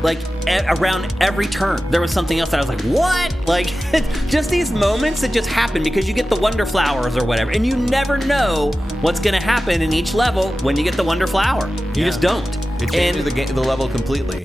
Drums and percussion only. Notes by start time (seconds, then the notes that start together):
0.08 snare, closed hi-hat
0.25 closed hi-hat
0.42 closed hi-hat
0.59 kick, closed hi-hat
0.76 closed hi-hat
0.93 closed hi-hat
1.10 kick, closed hi-hat
1.27 closed hi-hat
1.44 snare, closed hi-hat
1.61 closed hi-hat
1.78 closed hi-hat
1.95 closed hi-hat
2.12 kick, closed hi-hat
2.29 closed hi-hat
2.45 closed hi-hat
2.62 closed hi-hat
2.79 snare, closed hi-hat
2.96 closed hi-hat
3.13 closed hi-hat
3.30 kick, closed hi-hat
3.47 closed hi-hat
3.64 closed hi-hat
3.81 kick, closed hi-hat
3.98 closed hi-hat
4.15 snare, closed hi-hat
4.32 kick, closed hi-hat
4.49 kick, closed hi-hat
4.58 high tom
4.66 closed hi-hat, mid tom
4.74 mid tom
4.83 kick, closed hi-hat, crash
5.00 cross-stick, closed hi-hat
5.17 closed hi-hat
5.34 closed hi-hat
5.51 snare, closed hi-hat
5.68 closed hi-hat
5.85 closed hi-hat
6.01 kick, closed hi-hat
6.18 closed hi-hat
6.35 closed hi-hat
6.52 kick, closed hi-hat
6.69 closed hi-hat
6.86 snare, closed hi-hat
7.03 closed hi-hat
7.20 closed hi-hat
7.37 closed hi-hat
7.54 kick, closed hi-hat
7.71 closed hi-hat
7.88 closed hi-hat
8.05 closed hi-hat
8.22 snare, closed hi-hat
8.39 closed hi-hat
8.56 closed hi-hat
8.73 kick, closed hi-hat
8.90 closed hi-hat
9.07 closed hi-hat
9.23 kick, closed hi-hat
9.41 closed hi-hat
9.57 snare, closed hi-hat
9.74 kick, closed hi-hat
9.91 kick, cross-stick, closed hi-hat
10.08 cross-stick, closed hi-hat
10.25 kick, closed hi-hat
10.42 cross-stick, closed hi-hat
10.59 closed hi-hat
10.76 closed hi-hat
10.93 snare, closed hi-hat
11.10 closed hi-hat
11.27 closed hi-hat
11.44 kick, closed hi-hat
11.61 closed hi-hat
11.78 closed hi-hat
11.95 kick, closed hi-hat
12.12 closed hi-hat
12.29 snare, closed hi-hat
12.46 closed hi-hat
12.62 closed hi-hat
12.79 closed hi-hat
12.96 kick, closed hi-hat
13.13 closed hi-hat
13.30 closed hi-hat
13.47 closed hi-hat
13.64 snare, closed hi-hat
13.81 closed hi-hat
13.98 closed hi-hat
14.15 kick, closed hi-hat
14.32 closed hi-hat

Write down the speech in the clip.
Like a- around every turn, there was something else that I was like, "What?" Like just these moments that just happen because you get the wonder flowers or whatever, and you Mm-hmm. never know what's going to happen in each level when you get the wonder flower. You Yeah. just don't. It changes And the game, the level completely.